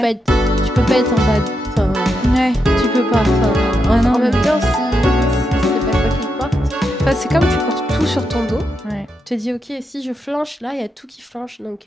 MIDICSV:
0, 0, Header, 1, 5, 480
1, 0, Start_track
1, 0, Tempo, 594059
1, 229, Time_signature, 4, 2, 24, 8
1, 8579, End_track
2, 0, Start_track
2, 0, Title_t, "Horn section"
2, 0, Program_c, 0, 61
2, 225, Note_on_c, 0, 59, 82
2, 229, Note_on_c, 0, 66, 81
2, 230, Note_on_c, 0, 69, 94
2, 368, Note_off_c, 0, 59, 0
2, 370, Note_off_c, 0, 66, 0
2, 371, Note_off_c, 0, 69, 0
2, 612, Note_on_c, 0, 59, 79
2, 616, Note_on_c, 0, 66, 73
2, 618, Note_on_c, 0, 69, 81
2, 701, Note_off_c, 0, 59, 0
2, 703, Note_off_c, 0, 66, 0
2, 704, Note_off_c, 0, 69, 0
2, 946, Note_on_c, 0, 59, 77
2, 949, Note_on_c, 0, 66, 72
2, 950, Note_on_c, 0, 69, 91
2, 1089, Note_off_c, 0, 59, 0
2, 1090, Note_off_c, 0, 66, 0
2, 1090, Note_off_c, 0, 69, 0
2, 1572, Note_on_c, 0, 59, 78
2, 1574, Note_on_c, 0, 66, 66
2, 1577, Note_on_c, 0, 69, 83
2, 1661, Note_off_c, 0, 59, 0
2, 1662, Note_off_c, 0, 66, 0
2, 1664, Note_off_c, 0, 69, 0
2, 2145, Note_on_c, 0, 57, 89
2, 2146, Note_on_c, 0, 64, 84
2, 2150, Note_on_c, 0, 68, 92
2, 2288, Note_off_c, 0, 57, 0
2, 2289, Note_off_c, 0, 64, 0
2, 2291, Note_off_c, 0, 68, 0
2, 2535, Note_on_c, 0, 57, 73
2, 2536, Note_on_c, 0, 64, 72
2, 2538, Note_on_c, 0, 68, 80
2, 2623, Note_off_c, 0, 57, 0
2, 2623, Note_off_c, 0, 64, 0
2, 2624, Note_off_c, 0, 68, 0
2, 2863, Note_on_c, 0, 57, 77
2, 2867, Note_on_c, 0, 64, 67
2, 2869, Note_on_c, 0, 68, 87
2, 3007, Note_off_c, 0, 57, 0
2, 3009, Note_off_c, 0, 64, 0
2, 3010, Note_off_c, 0, 68, 0
2, 3492, Note_on_c, 0, 57, 70
2, 3495, Note_on_c, 0, 64, 66
2, 3498, Note_on_c, 0, 68, 85
2, 3581, Note_off_c, 0, 57, 0
2, 3583, Note_off_c, 0, 64, 0
2, 3584, Note_off_c, 0, 68, 0
2, 3733, Note_on_c, 0, 57, 68
2, 3735, Note_on_c, 0, 64, 66
2, 3738, Note_on_c, 0, 68, 79
2, 3822, Note_off_c, 0, 57, 0
2, 3823, Note_off_c, 0, 64, 0
2, 3825, Note_off_c, 0, 68, 0
2, 3973, Note_on_c, 0, 57, 82
2, 3974, Note_on_c, 0, 64, 65
2, 3977, Note_on_c, 0, 68, 83
2, 4062, Note_off_c, 0, 57, 0
2, 4062, Note_off_c, 0, 64, 0
2, 4064, Note_off_c, 0, 68, 0
2, 4064, Note_on_c, 0, 62, 97
2, 4068, Note_on_c, 0, 69, 80
2, 4070, Note_on_c, 0, 73, 98
2, 4208, Note_off_c, 0, 62, 0
2, 4210, Note_off_c, 0, 69, 0
2, 4210, Note_off_c, 0, 73, 0
2, 4454, Note_on_c, 0, 62, 72
2, 4457, Note_on_c, 0, 69, 67
2, 4460, Note_on_c, 0, 73, 79
2, 4542, Note_off_c, 0, 62, 0
2, 4544, Note_off_c, 0, 69, 0
2, 4545, Note_off_c, 0, 73, 0
2, 4785, Note_on_c, 0, 62, 81
2, 4786, Note_on_c, 0, 69, 67
2, 4789, Note_on_c, 0, 73, 83
2, 4928, Note_off_c, 0, 62, 0
2, 4929, Note_off_c, 0, 69, 0
2, 4930, Note_off_c, 0, 73, 0
2, 5416, Note_on_c, 0, 62, 71
2, 5419, Note_on_c, 0, 69, 68
2, 5421, Note_on_c, 0, 73, 82
2, 5503, Note_off_c, 0, 62, 0
2, 5505, Note_off_c, 0, 69, 0
2, 5506, Note_off_c, 0, 73, 0
2, 5987, Note_on_c, 0, 66, 93
2, 5990, Note_on_c, 0, 69, 86
2, 5992, Note_on_c, 0, 74, 93
2, 6129, Note_off_c, 0, 66, 0
2, 6131, Note_off_c, 0, 69, 0
2, 6132, Note_off_c, 0, 74, 0
2, 6377, Note_on_c, 0, 66, 71
2, 6379, Note_on_c, 0, 69, 65
2, 6383, Note_on_c, 0, 74, 82
2, 6464, Note_off_c, 0, 66, 0
2, 6465, Note_off_c, 0, 69, 0
2, 6467, Note_off_c, 0, 74, 0
2, 6707, Note_on_c, 0, 66, 75
2, 6709, Note_on_c, 0, 69, 72
2, 6712, Note_on_c, 0, 74, 85
2, 6849, Note_off_c, 0, 66, 0
2, 6850, Note_off_c, 0, 69, 0
2, 6852, Note_off_c, 0, 74, 0
2, 7336, Note_on_c, 0, 66, 71
2, 7338, Note_on_c, 0, 69, 69
2, 7340, Note_on_c, 0, 74, 88
2, 7423, Note_off_c, 0, 66, 0
2, 7424, Note_off_c, 0, 69, 0
2, 7426, Note_off_c, 0, 74, 0
2, 7575, Note_on_c, 0, 66, 70
2, 7578, Note_on_c, 0, 69, 62
2, 7581, Note_on_c, 0, 74, 78
2, 7663, Note_off_c, 0, 66, 0
2, 7664, Note_off_c, 0, 69, 0
2, 7666, Note_off_c, 0, 74, 0
2, 7817, Note_on_c, 0, 66, 75
2, 7821, Note_on_c, 0, 69, 74
2, 7823, Note_on_c, 0, 74, 85
2, 7904, Note_off_c, 0, 66, 0
2, 7906, Note_off_c, 0, 69, 0
2, 7907, Note_off_c, 0, 74, 0
2, 8579, End_track
3, 0, Start_track
3, 0, Title_t, "Grand piano"
3, 0, Program_c, 1, 0
3, 225, Note_on_c, 1, 59, 77
3, 229, Note_on_c, 1, 62, 73
3, 232, Note_on_c, 1, 66, 66
3, 234, Note_on_c, 1, 69, 84
3, 369, Control_c, 1, 64, 127
3, 659, Note_off_c, 1, 59, 0
3, 661, Note_off_c, 1, 62, 0
3, 662, Note_off_c, 1, 66, 0
3, 664, Note_off_c, 1, 69, 0
3, 708, Note_on_c, 1, 59, 79
3, 709, Note_on_c, 1, 62, 76
3, 715, Note_on_c, 1, 66, 73
3, 717, Note_on_c, 1, 69, 68
3, 770, Note_on_c, 1, 71, 89
3, 778, Note_off_c, 1, 69, 0
3, 1569, Note_off_c, 1, 59, 0
3, 1569, Note_off_c, 1, 62, 0
3, 1572, Note_off_c, 1, 66, 0
3, 1600, Note_off_c, 1, 71, 0
3, 2141, Note_on_c, 1, 56, 61
3, 2143, Note_on_c, 1, 61, 67
3, 2147, Note_on_c, 1, 64, 75
3, 2151, Note_on_c, 1, 68, 89
3, 2159, Control_c, 1, 64, 0
3, 2193, Note_on_c, 1, 57, 78
3, 2210, Note_off_c, 1, 56, 0
3, 2300, Control_c, 1, 64, 127
3, 2578, Note_off_c, 1, 61, 0
3, 2580, Note_off_c, 1, 64, 0
3, 2582, Note_off_c, 1, 68, 0
3, 2603, Note_off_c, 1, 57, 0
3, 2625, Note_on_c, 1, 57, 80
3, 2628, Note_on_c, 1, 61, 75
3, 2631, Note_on_c, 1, 64, 72
3, 2634, Note_on_c, 1, 66, 88
3, 3487, Note_off_c, 1, 57, 0
3, 3489, Note_off_c, 1, 61, 0
3, 3491, Note_off_c, 1, 64, 0
3, 3492, Note_off_c, 1, 66, 0
3, 3589, Note_on_c, 1, 76, 76
3, 3728, Note_off_c, 1, 76, 0
3, 3734, Note_on_c, 1, 78, 72
3, 3821, Note_off_c, 1, 78, 0
3, 3829, Note_on_c, 1, 81, 71
3, 4052, Note_off_c, 1, 81, 0
3, 4064, Note_on_c, 1, 57, 83
3, 4067, Note_on_c, 1, 61, 74
3, 4070, Note_on_c, 1, 62, 75
3, 4074, Note_on_c, 1, 66, 92
3, 4079, Control_c, 1, 64, 0
3, 4237, Control_c, 1, 64, 127
3, 4499, Note_off_c, 1, 57, 0
3, 4500, Note_off_c, 1, 61, 0
3, 4501, Note_off_c, 1, 62, 0
3, 4504, Note_off_c, 1, 66, 0
3, 4545, Note_on_c, 1, 57, 83
3, 4549, Note_on_c, 1, 61, 77
3, 4552, Note_on_c, 1, 62, 78
3, 4556, Note_on_c, 1, 66, 91
3, 5407, Note_off_c, 1, 57, 0
3, 5409, Note_off_c, 1, 61, 0
3, 5411, Note_off_c, 1, 62, 0
3, 5413, Note_off_c, 1, 66, 0
3, 5510, Note_on_c, 1, 71, 68
3, 5651, Note_off_c, 1, 71, 0
3, 5661, Note_on_c, 1, 69, 68
3, 5746, Note_off_c, 1, 69, 0
3, 5752, Note_on_c, 1, 66, 72
3, 5892, Note_off_c, 1, 66, 0
3, 5900, Note_on_c, 1, 62, 58
3, 5981, Note_off_c, 1, 62, 0
3, 5987, Note_on_c, 1, 57, 81
3, 5989, Note_on_c, 1, 59, 75
3, 5993, Note_on_c, 1, 62, 73
3, 5997, Control_c, 1, 64, 0
3, 5997, Note_on_c, 1, 66, 92
3, 6137, Control_c, 1, 64, 127
3, 6420, Note_off_c, 1, 57, 0
3, 6421, Note_off_c, 1, 59, 0
3, 6423, Note_off_c, 1, 62, 0
3, 6425, Note_off_c, 1, 66, 0
3, 6468, Note_on_c, 1, 57, 77
3, 6470, Note_on_c, 1, 59, 75
3, 6474, Note_on_c, 1, 62, 69
3, 6476, Note_on_c, 1, 68, 69
3, 6531, Note_on_c, 1, 69, 89
3, 6538, Note_off_c, 1, 68, 0
3, 7329, Note_off_c, 1, 57, 0
3, 7330, Note_off_c, 1, 59, 0
3, 7332, Note_off_c, 1, 62, 0
3, 7360, Note_off_c, 1, 69, 0
3, 7920, Control_c, 1, 64, 0
3, 8579, End_track
4, 0, Start_track
4, 0, Title_t, "Analog synth bass"
4, 0, Program_c, 2, 38
4, 228, Note_on_c, 2, 31, 104
4, 539, Note_off_c, 2, 31, 0
4, 614, Note_on_c, 2, 33, 93
4, 689, Note_off_c, 2, 33, 0
4, 858, Note_on_c, 2, 38, 52
4, 894, Note_off_c, 2, 38, 0
4, 948, Note_on_c, 2, 38, 86
4, 1140, Note_off_c, 2, 38, 0
4, 1338, Note_on_c, 2, 31, 49
4, 1374, Note_off_c, 2, 31, 0
4, 1426, Note_on_c, 2, 31, 103
4, 1546, Note_off_c, 2, 31, 0
4, 1668, Note_on_c, 2, 31, 49
4, 1728, Note_off_c, 2, 31, 0
4, 1816, Note_on_c, 2, 31, 87
4, 1890, Note_off_c, 2, 31, 0
4, 2055, Note_on_c, 2, 28, 91
4, 2129, Note_off_c, 2, 28, 0
4, 2146, Note_on_c, 2, 30, 101
4, 2266, Note_off_c, 2, 30, 0
4, 2534, Note_on_c, 2, 37, 89
4, 2608, Note_off_c, 2, 37, 0
4, 2626, Note_on_c, 2, 35, 94
4, 2820, Note_off_c, 2, 35, 0
4, 3016, Note_on_c, 2, 33, 87
4, 3090, Note_off_c, 2, 33, 0
4, 3108, Note_on_c, 2, 30, 103
4, 3300, Note_off_c, 2, 30, 0
4, 3493, Note_on_c, 2, 30, 95
4, 3568, Note_off_c, 2, 30, 0
4, 3589, Note_on_c, 2, 35, 47
4, 3648, Note_off_c, 2, 35, 0
4, 3739, Note_on_c, 2, 35, 92
4, 3811, Note_off_c, 2, 35, 0
4, 3975, Note_on_c, 2, 33, 88
4, 4049, Note_off_c, 2, 33, 0
4, 4067, Note_on_c, 2, 35, 97
4, 4379, Note_off_c, 2, 35, 0
4, 4455, Note_on_c, 2, 37, 91
4, 4529, Note_off_c, 2, 37, 0
4, 4699, Note_on_c, 2, 30, 51
4, 4735, Note_off_c, 2, 30, 0
4, 4790, Note_on_c, 2, 30, 91
4, 4982, Note_off_c, 2, 30, 0
4, 5180, Note_on_c, 2, 37, 46
4, 5216, Note_off_c, 2, 37, 0
4, 5272, Note_on_c, 2, 37, 102
4, 5390, Note_off_c, 2, 37, 0
4, 5513, Note_on_c, 2, 37, 48
4, 5571, Note_off_c, 2, 37, 0
4, 5659, Note_on_c, 2, 37, 97
4, 5731, Note_off_c, 2, 37, 0
4, 5901, Note_on_c, 2, 38, 93
4, 5973, Note_off_c, 2, 38, 0
4, 5991, Note_on_c, 2, 40, 101
4, 6109, Note_off_c, 2, 40, 0
4, 6380, Note_on_c, 2, 45, 94
4, 6452, Note_off_c, 2, 45, 0
4, 6470, Note_on_c, 2, 42, 100
4, 6662, Note_off_c, 2, 42, 0
4, 6862, Note_on_c, 2, 40, 91
4, 6933, Note_off_c, 2, 40, 0
4, 6951, Note_on_c, 2, 38, 99
4, 7069, Note_off_c, 2, 38, 0
4, 7191, Note_on_c, 2, 38, 90
4, 7309, Note_off_c, 2, 38, 0
4, 7343, Note_on_c, 2, 40, 99
4, 7414, Note_off_c, 2, 40, 0
4, 7582, Note_on_c, 2, 52, 101
4, 7653, Note_off_c, 2, 52, 0
4, 7823, Note_on_c, 2, 38, 84
4, 7894, Note_off_c, 2, 38, 0
4, 8579, End_track
5, 0, Start_track
5, 0, Title_t, "Drums"
5, 225, Note_on_c, 9, 42, 69
5, 227, Note_on_c, 9, 36, 112
5, 306, Note_off_c, 9, 42, 0
5, 308, Note_off_c, 9, 36, 0
5, 376, Note_on_c, 9, 42, 57
5, 457, Note_off_c, 9, 42, 0
5, 467, Note_on_c, 9, 42, 72
5, 548, Note_off_c, 9, 42, 0
5, 615, Note_on_c, 9, 36, 98
5, 616, Note_on_c, 9, 42, 65
5, 696, Note_off_c, 9, 36, 0
5, 697, Note_off_c, 9, 42, 0
5, 707, Note_on_c, 9, 38, 101
5, 709, Note_on_c, 9, 42, 64
5, 788, Note_off_c, 9, 38, 0
5, 789, Note_off_c, 9, 42, 0
5, 857, Note_on_c, 9, 42, 52
5, 938, Note_off_c, 9, 42, 0
5, 945, Note_on_c, 9, 38, 64
5, 945, Note_on_c, 9, 42, 56
5, 947, Note_on_c, 9, 36, 86
5, 1026, Note_off_c, 9, 38, 0
5, 1026, Note_off_c, 9, 42, 0
5, 1028, Note_off_c, 9, 36, 0
5, 1094, Note_on_c, 9, 42, 53
5, 1175, Note_off_c, 9, 42, 0
5, 1183, Note_on_c, 9, 42, 74
5, 1264, Note_off_c, 9, 42, 0
5, 1334, Note_on_c, 9, 42, 53
5, 1415, Note_off_c, 9, 42, 0
5, 1427, Note_on_c, 9, 36, 91
5, 1427, Note_on_c, 9, 42, 64
5, 1508, Note_off_c, 9, 36, 0
5, 1508, Note_off_c, 9, 42, 0
5, 1574, Note_on_c, 9, 42, 53
5, 1655, Note_off_c, 9, 42, 0
5, 1664, Note_on_c, 9, 38, 115
5, 1664, Note_on_c, 9, 42, 71
5, 1744, Note_off_c, 9, 42, 0
5, 1745, Note_off_c, 9, 38, 0
5, 1811, Note_on_c, 9, 42, 52
5, 1815, Note_on_c, 9, 36, 83
5, 1892, Note_off_c, 9, 42, 0
5, 1896, Note_off_c, 9, 36, 0
5, 1908, Note_on_c, 9, 42, 76
5, 1989, Note_off_c, 9, 42, 0
5, 2057, Note_on_c, 9, 42, 47
5, 2137, Note_off_c, 9, 42, 0
5, 2147, Note_on_c, 9, 36, 105
5, 2147, Note_on_c, 9, 42, 68
5, 2227, Note_off_c, 9, 36, 0
5, 2228, Note_off_c, 9, 42, 0
5, 2296, Note_on_c, 9, 42, 55
5, 2377, Note_off_c, 9, 42, 0
5, 2387, Note_on_c, 9, 42, 73
5, 2467, Note_off_c, 9, 42, 0
5, 2534, Note_on_c, 9, 36, 102
5, 2535, Note_on_c, 9, 42, 63
5, 2615, Note_off_c, 9, 36, 0
5, 2616, Note_off_c, 9, 42, 0
5, 2626, Note_on_c, 9, 38, 110
5, 2628, Note_on_c, 9, 42, 66
5, 2707, Note_off_c, 9, 38, 0
5, 2709, Note_off_c, 9, 42, 0
5, 2779, Note_on_c, 9, 42, 51
5, 2859, Note_off_c, 9, 42, 0
5, 2868, Note_on_c, 9, 36, 80
5, 2868, Note_on_c, 9, 42, 63
5, 2948, Note_off_c, 9, 36, 0
5, 2949, Note_off_c, 9, 42, 0
5, 3016, Note_on_c, 9, 42, 54
5, 3097, Note_off_c, 9, 42, 0
5, 3105, Note_on_c, 9, 42, 72
5, 3107, Note_on_c, 9, 36, 86
5, 3186, Note_off_c, 9, 42, 0
5, 3187, Note_off_c, 9, 36, 0
5, 3254, Note_on_c, 9, 42, 54
5, 3335, Note_off_c, 9, 42, 0
5, 3349, Note_on_c, 9, 42, 66
5, 3430, Note_off_c, 9, 42, 0
5, 3495, Note_on_c, 9, 42, 52
5, 3576, Note_off_c, 9, 42, 0
5, 3586, Note_on_c, 9, 42, 70
5, 3587, Note_on_c, 9, 38, 109
5, 3667, Note_off_c, 9, 42, 0
5, 3668, Note_off_c, 9, 38, 0
5, 3733, Note_on_c, 9, 42, 54
5, 3814, Note_off_c, 9, 42, 0
5, 3828, Note_on_c, 9, 42, 75
5, 3909, Note_off_c, 9, 42, 0
5, 3978, Note_on_c, 9, 42, 46
5, 4059, Note_off_c, 9, 42, 0
5, 4067, Note_on_c, 9, 42, 70
5, 4068, Note_on_c, 9, 36, 108
5, 4148, Note_off_c, 9, 36, 0
5, 4148, Note_off_c, 9, 42, 0
5, 4218, Note_on_c, 9, 42, 56
5, 4298, Note_off_c, 9, 42, 0
5, 4308, Note_on_c, 9, 42, 70
5, 4389, Note_off_c, 9, 42, 0
5, 4456, Note_on_c, 9, 36, 101
5, 4457, Note_on_c, 9, 42, 64
5, 4537, Note_off_c, 9, 36, 0
5, 4538, Note_off_c, 9, 42, 0
5, 4548, Note_on_c, 9, 38, 110
5, 4550, Note_on_c, 9, 42, 68
5, 4629, Note_off_c, 9, 38, 0
5, 4631, Note_off_c, 9, 42, 0
5, 4699, Note_on_c, 9, 42, 51
5, 4780, Note_off_c, 9, 42, 0
5, 4788, Note_on_c, 9, 38, 67
5, 4788, Note_on_c, 9, 42, 58
5, 4789, Note_on_c, 9, 36, 85
5, 4869, Note_off_c, 9, 38, 0
5, 4869, Note_off_c, 9, 42, 0
5, 4870, Note_off_c, 9, 36, 0
5, 4937, Note_on_c, 9, 42, 53
5, 5018, Note_off_c, 9, 42, 0
5, 5029, Note_on_c, 9, 42, 70
5, 5110, Note_off_c, 9, 42, 0
5, 5180, Note_on_c, 9, 42, 52
5, 5261, Note_off_c, 9, 42, 0
5, 5271, Note_on_c, 9, 36, 97
5, 5273, Note_on_c, 9, 42, 60
5, 5352, Note_off_c, 9, 36, 0
5, 5354, Note_off_c, 9, 42, 0
5, 5417, Note_on_c, 9, 42, 53
5, 5498, Note_off_c, 9, 42, 0
5, 5508, Note_on_c, 9, 42, 68
5, 5509, Note_on_c, 9, 38, 118
5, 5589, Note_off_c, 9, 42, 0
5, 5590, Note_off_c, 9, 38, 0
5, 5655, Note_on_c, 9, 42, 54
5, 5659, Note_on_c, 9, 36, 82
5, 5736, Note_off_c, 9, 42, 0
5, 5739, Note_off_c, 9, 36, 0
5, 5749, Note_on_c, 9, 42, 70
5, 5830, Note_off_c, 9, 42, 0
5, 5901, Note_on_c, 9, 42, 50
5, 5981, Note_off_c, 9, 42, 0
5, 5990, Note_on_c, 9, 36, 102
5, 5990, Note_on_c, 9, 42, 71
5, 6071, Note_off_c, 9, 36, 0
5, 6071, Note_off_c, 9, 42, 0
5, 6142, Note_on_c, 9, 42, 56
5, 6222, Note_off_c, 9, 42, 0
5, 6230, Note_on_c, 9, 42, 72
5, 6310, Note_off_c, 9, 42, 0
5, 6378, Note_on_c, 9, 36, 100
5, 6379, Note_on_c, 9, 42, 67
5, 6459, Note_off_c, 9, 36, 0
5, 6460, Note_off_c, 9, 42, 0
5, 6469, Note_on_c, 9, 38, 117
5, 6471, Note_on_c, 9, 42, 67
5, 6550, Note_off_c, 9, 38, 0
5, 6552, Note_off_c, 9, 42, 0
5, 6620, Note_on_c, 9, 42, 53
5, 6701, Note_off_c, 9, 42, 0
5, 6711, Note_on_c, 9, 36, 86
5, 6711, Note_on_c, 9, 42, 64
5, 6791, Note_off_c, 9, 36, 0
5, 6791, Note_off_c, 9, 42, 0
5, 6857, Note_on_c, 9, 42, 58
5, 6860, Note_on_c, 9, 36, 92
5, 6938, Note_off_c, 9, 42, 0
5, 6940, Note_off_c, 9, 36, 0
5, 6950, Note_on_c, 9, 42, 66
5, 6951, Note_on_c, 9, 36, 90
5, 7031, Note_off_c, 9, 42, 0
5, 7032, Note_off_c, 9, 36, 0
5, 7101, Note_on_c, 9, 42, 57
5, 7182, Note_off_c, 9, 42, 0
5, 7194, Note_on_c, 9, 42, 58
5, 7275, Note_off_c, 9, 42, 0
5, 7340, Note_on_c, 9, 42, 57
5, 7421, Note_off_c, 9, 42, 0
5, 7429, Note_on_c, 9, 42, 75
5, 7430, Note_on_c, 9, 48, 55
5, 7510, Note_off_c, 9, 42, 0
5, 7510, Note_off_c, 9, 48, 0
5, 7577, Note_on_c, 9, 42, 51
5, 7658, Note_off_c, 9, 42, 0
5, 7671, Note_on_c, 9, 42, 78
5, 7671, Note_on_c, 9, 45, 85
5, 7751, Note_off_c, 9, 45, 0
5, 7752, Note_off_c, 9, 42, 0
5, 7820, Note_on_c, 9, 43, 82
5, 7821, Note_on_c, 9, 42, 45
5, 7900, Note_off_c, 9, 43, 0
5, 7902, Note_off_c, 9, 42, 0
5, 8579, End_track
0, 0, End_of_file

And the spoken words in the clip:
pas être, tu peux pas être en bad. Enfin, Ouais. tu peux pas. Enfin, en, Ah non, en même temps, si, si c'est pas toi qui le porte, enfin, c'est comme tu portes tout sur ton dos. Ouais. Tu te dis ok, si je flanche là, il y a tout qui flanche, donc.